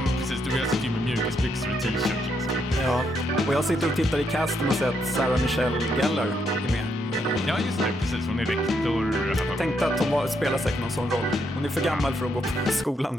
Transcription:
Already playing: C4
0.06 B1 B2 F#3, kick, closed hi-hat
0.49 B2 F#3 A4 B4, closed hi-hat
0.62 D#4 F#4 A4 B4
0.72 A1 B2 G#3, snare, closed hi-hat
1.16 B2 G#3 D#4 F#4 A4 B4, closed hi-hat
1.38 C2 B2 F#3, kick, closed hi-hat
1.62 D#5
1.82 B2 F#3 A4 B4, closed hi-hat
1.94 D#4 F#4 A4 B4
2.05 B1 B2 G#3 D#5, snare, closed hi-hat
2.29 B4
2.48 B2 G#3 D#4 F#4 A4 B4, closed hi-hat
2.71 E1 E2 B2 G4, kick, closed hi-hat
2.94 A4
3.15 E2 B2 G4 B4, closed hi-hat
3.28 D4 F#4 G4 D5
3.38 G1 E2 C#3 E4, snare, closed hi-hat
3.82 E2 C#3 D4 F#4 G4 B4, closed hi-hat
4.04 A1 A2 E3, kick, snare, closed hi-hat
4.28 D5
4.48 A2 E3 G4 B4, closed hi-hat
4.59 C4 E4 G4 B4
4.70 B1 A2 F#3 D5, snare, closed hi-hat
4.94 B4
5.14 A2 F#3 C4 E4 G4 A4 B4, closed hi-hat
5.36 D#2 B2 F#3 A4, kick, closed hi-hat
5.61 A4
5.80 B2 F#3 A4 B4, closed hi-hat
5.91 D#4 F#4 A4 B4
6.02 G2 B2 G#3 D#4, snare, closed hi-hat
6.46 B2 G#3 D#4 F#4 A4 B4, closed hi-hat
6.68 A2 B2 F#3, kick, closed hi-hat
7.12 B2 F#3 A4 B4, closed hi-hat
7.25 D#4 F#4 A4 B4
7.35 F#2 B2 G#3, snare
7.59 snare
7.79 B2 G#3 D#4 F#4 A4 B4, snare
8.02 E2 B2, kick, closed hi-hat
8.45 E2 B2 G4 B4, closed hi-hat
8.57 D4 F#4 G4 B4
8.68 D2 E2 C#3 E4, snare, closed hi-hat
9.11 E2 C#3 D4 F#4 G4 B4, closed hi-hat
9.34 B1 E2 B2 A4, kick, snare, closed hi-hat
9.59 B4
9.78 E2 B2 G4 D5, closed hi-hat
9.89 D4 F#4 G4 B4
10.00 A1 E2 C#3 D5, snare, closed hi-hat
10.44 E2 C#3 D4 F#4 G4 B4, closed hi-hat
10.67 G1 E2 B2, kick, closed hi-hat
11.10 E2 B2 G4 B4, closed hi-hat
11.22 D4 F#4 G4 B4
11.33 F#1 E2 C#3, snare, closed hi-hat
11.77 E2 C#3 D4 F#4 G4 B4, closed hi-hat
11.99 G1 E2 B2, kick, closed hi-hat
12.43 E2 B2 G4 A4, closed hi-hat
12.55 D4 F#4 G4 B4
12.66 C2 E2 C#3 A4, snare, closed hi-hat

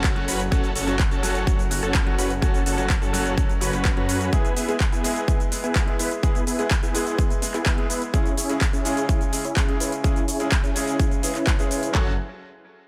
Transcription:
Already playing: F#1 C#4 F#4 A4
0.04 kick, clap, closed hi-hat, cabasa
0.16 F#3 A3 C#4 F#4, closed hi-hat
0.28 F#1 C#4 F#4 B4, open hi-hat, cabasa
0.40 closed hi-hat, cabasa
0.51 F#1 F#3 A3 C#4 F#4 A4, kick, closed hi-hat, cabasa
0.64 closed hi-hat, cabasa
0.76 F#1 C#4 F#4 A4, open hi-hat, cabasa
0.87 F#3 A3 C#4 F#4, closed hi-hat, cabasa
0.99 kick, clap, closed hi-hat, cabasa
1.11 F#1 C#4 F#4 A4, closed hi-hat, cabasa
1.23 F#3 A3 C#4 F#4, open hi-hat, cabasa
1.35 closed hi-hat, cabasa
1.47 F#1 C#4 F#4 A4, kick, closed hi-hat, cabasa
1.59 closed hi-hat, cabasa
1.70 F#3 A3 C#4 F#4, open hi-hat, cabasa
1.83 F#1 C#4 F#4 A4, closed hi-hat, cabasa
1.94 kick, clap, closed hi-hat, cabasa
2.06 F#3 A3 C#4 F#4, closed hi-hat
2.18 F#1 C#4 F#4 B4, open hi-hat, cabasa
2.30 closed hi-hat, cabasa
2.42 F#1 F#3 A3 C#4 F#4 A4, kick, closed hi-hat, cabasa
2.54 closed hi-hat, cabasa
2.66 F#1 C#4 F#4 A4, open hi-hat, cabasa
2.77 F#3 A3 C#4 F#4, closed hi-hat, cabasa
2.90 kick, clap, closed hi-hat, cabasa
3.02 F#1 C#4 F#4 A4, closed hi-hat, cabasa
3.13 F#3 A3 C#4 F#4, open hi-hat, cabasa
3.26 closed hi-hat, cabasa
3.38 F#1, kick, closed hi-hat, cabasa
3.49 closed hi-hat, cabasa
3.61 F#1 F#3 A3 C#4 F#4 B4, open hi-hat, cabasa
3.73 F#1 C#4 F#4 B4, clap, closed hi-hat, cabasa
3.85 kick, clap, closed hi-hat, cabasa
3.96 F#2 F#3 A3 C#4 F#4 B4, closed hi-hat
4.09 open hi-hat, cabasa
4.21 closed hi-hat, cabasa
4.32 G#3 B3 E4 G#4, kick, closed hi-hat, cabasa
4.45 closed hi-hat, cabasa
4.57 B3 E4 G#4, open hi-hat, cabasa
4.68 G#3 B3 E4 G#4, closed hi-hat, cabasa
4.80 kick, clap, closed hi-hat, cabasa
4.92 B3 E4 G#4, closed hi-hat, cabasa
5.03 G#3 B3 E4 G#4, open hi-hat, cabasa
5.16 closed hi-hat, cabasa
5.28 E4 G#4, kick, closed hi-hat, cabasa
5.40 closed hi-hat, cabasa
5.51 G#3 B3 E4 G#4, open hi-hat, cabasa
5.64 B3 E4 G#4, closed hi-hat, cabasa
5.75 kick, clap, closed hi-hat, cabasa
5.87 G#3 B3 E4 G#4, closed hi-hat
5.99 B3 E4 B4, open hi-hat, cabasa
6.11 closed hi-hat, cabasa
6.23 G#3 B3 E4 G#4, kick, closed hi-hat, cabasa
6.35 closed hi-hat, cabasa
6.47 B3 E4 G#4, open hi-hat, cabasa
6.58 G#3 B3 E4 G#4, closed hi-hat, cabasa
6.71 kick, clap, closed hi-hat, cabasa
6.83 B3 E4 G#4, closed hi-hat, cabasa
6.94 G#3 B3 E4 G#4, open hi-hat, cabasa
7.07 closed hi-hat, cabasa
7.18 B3, kick, closed hi-hat, cabasa
7.30 closed hi-hat, cabasa
7.42 G#3 B3 E4 G#4, open hi-hat, cabasa
7.54 B3 E4 G#4, clap, closed hi-hat, cabasa
7.66 kick, clap, closed hi-hat, cabasa
7.77 G#3 B3 E4 G#4, closed hi-hat
7.90 B3 E4 B4, open hi-hat, cabasa
8.02 closed hi-hat, cabasa
8.13 C#3 G#3 C#4 E4 G#4, kick, closed hi-hat, cabasa
8.26 closed hi-hat, cabasa
8.37 C#4 E4 G#4, open hi-hat, cabasa
8.49 C#3 G#3 C#4 E4 G#4, closed hi-hat, cabasa
8.61 kick, clap, closed hi-hat, cabasa
8.73 C#4 E4 G#4, closed hi-hat, cabasa
8.85 C#3 G#3 C#4 E4 G#4, open hi-hat, cabasa
8.97 closed hi-hat, cabasa
9.09 C#4 E4, kick, closed hi-hat, cabasa
9.21 closed hi-hat, cabasa
9.32 C#3 G#3 C#4 E4 G#4, open hi-hat, cabasa
9.45 C#4 E4 G#4, closed hi-hat, cabasa
9.56 kick, clap, closed hi-hat, cabasa
9.68 C#3 G#3 C#4 E4 G#4, closed hi-hat
9.80 C#4 E4 B4, open hi-hat, cabasa
9.92 closed hi-hat, cabasa
10.03 C#3 G#3 C#4 E4 G#4, kick, closed hi-hat, cabasa
10.16 closed hi-hat, cabasa
10.28 C#4 E4 G#4, open hi-hat, cabasa
10.39 C#3 G#3 C#4 E4 G#4, closed hi-hat, cabasa
10.52 kick, clap, closed hi-hat, cabasa
10.64 C#4 E4 G#4, closed hi-hat, cabasa
10.75 C#3 G#3 C#4 E4 G#4, open hi-hat, cabasa
10.88 closed hi-hat, cabasa
10.99 kick, closed hi-hat, cabasa
11.11 closed hi-hat, cabasa
11.23 C#3 G#3 C#4 E4 G#4 B4, open hi-hat, cabasa
11.35 C#4 E4 B4, clap, closed hi-hat, cabasa
11.47 kick, clap, closed hi-hat, cabasa
11.58 C#3 G#3 C#4 E4 G#4 B4, closed hi-hat, cabasa
11.71 open hi-hat, cabasa
11.83 closed hi-hat, cabasa
11.93 F#1 F#3 A3 C#4 F#4 A4, kick, clap

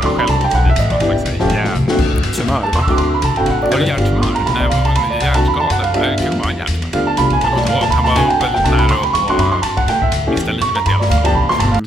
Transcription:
0.02 D2 F#3 C4 D4 A4 C6, ride
0.16 B5, muted upright bass stroke
0.27 C2 A5, hi-hat pedal, ride
0.41 G5, ride
0.51 B1 F#5, ride
0.66 E5, kick
0.76 A1 D#5, hi-hat pedal, ride
0.90 D5, ride
1.00 G1 E3 B3 D4 G4, ride
1.25 B1, hi-hat pedal, ride
1.33 G1
1.39 E1 F3 A3 C#4 G4, snare
1.50 A1, ride
1.64 snare
1.74 C2, hi-hat pedal
1.88 D3 A3 C4 F#4, muted upright bass stroke, snare
1.98 D2, kick, crash
2.13 kick
2.23 G2, hi-hat pedal, ride
2.38 snare, ride
2.48 F#2, ride
2.62 A5, muted upright bass stroke
2.72 E2 C6, hi-hat pedal, ride
2.82 E6
2.87 D3 A3 C4 F#4 D6, kick, ride
2.96 D2 C6, ride
3.14 B5
3.22 C2 A5, hi-hat pedal, ride
3.31 A1
3.36 F#1 D3 A3 C4 F#4 G5, ride
3.45 A1 F5, ride
3.51 F#5
3.62 D3 A3 C4 F#4 D5
3.71 F#1, hi-hat pedal, ride
3.86 ride
3.97 G1 D3 G3 B3 F4, ride
4.22 A1 C6, hi-hat pedal, ride
4.35 A#5, ride
4.46 B1 B5, snare, ride
4.60 D5, kick
4.69 C2 F5, hi-hat pedal, ride
4.85 A5, ride
4.95 D2 B5, ride
5.10 D5
5.20 C2 F#5, hi-hat pedal, ride
5.34 D3 A3 C4 F#4 A5, ride
5.45 E2 B5
5.60 A5
5.70 F#2 F#5, hi-hat pedal, ride
5.82 F5, ride
5.94 G2 D3 G3 B3 F4 E5, ride
6.18 E2 D3 G3 B3 F4, hi-hat pedal, ride
6.32 ride
6.43 F2, ride
6.67 E2, hi-hat pedal, ride
6.82 ride
6.93 D2 D3 G3 B3 F4 F5, ride
7.07 A5
7.17 C2 D3 G3 B3 F4 B5, snare, hi-hat pedal, ride
7.30 G#5, kick, ride
7.41 B1 A5, ride
7.53 C#5, snare
7.58 D5
7.65 G1 F5, hi-hat pedal, ride
7.81 A5, snare, ride
7.90 D2 B5, ride
8.04 A5, snare
8.15 C2 D3 A3 C4 F#4 G#5, hi-hat pedal, ride
8.28 G5, ride
8.40 B1 F#5, ride
8.49 A1
8.54 F#1 G5, snare
8.64 C2 D3 A3 C4 F#4 A5, hi-hat pedal, ride
8.79 B5, ride
8.89 D2 C6, ride
9.03 B5, ride
9.13 E2 C#6, hi-hat pedal, ride
9.27 D3 A3 C4 F#4 C6, muted upright bass stroke, ride
9.38 F#2 B5, ride
9.52 C6
9.62 G2 A5, hi-hat pedal, ride
9.77 F#5, kick, ride
9.86 A2 G5, snare, ride
10.02 E5, kick
10.12 D2, hi-hat pedal, ride
10.27 E3 A3 C#4 G4
10.36 E2, ride
10.60 F#2 C#6, hi-hat pedal, ride
10.75 A#5, ride
10.86 G2 B5, ride
11.00 D5, snare
11.10 D2 F5, hi-hat pedal, ride
11.24 F3 B3 D4 G4 A5, ride
11.34 B1 B5
11.48 C6, muted upright bass stroke, snare
11.59 G1 A5, hi-hat pedal, ride
11.71 F5, ride

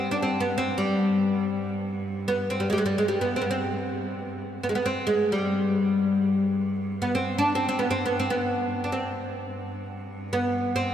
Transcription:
Already playing: G2 C4
0.11 D4
0.23 C4
0.31 G2
0.40 B3
0.58 C4
0.78 G3
2.28 B3
2.50 C4
2.60 G3
2.70 G3 G#3
2.78 G#3
2.86 G3
2.98 G#3
3.08 G3
3.21 B3
3.36 C4
3.42 B3
3.51 C4
4.63 G2 B3
4.69 G#3
4.75 B3
4.86 C4
5.07 G#3
5.32 G3
7.02 B3
7.15 C4
7.38 D4
7.55 C4
7.69 C4
7.79 B3
7.91 C4
8.06 B3
8.20 C4
8.30 B3
8.84 D4
8.92 C4
9.04 G2
10.33 B3
10.76 C4

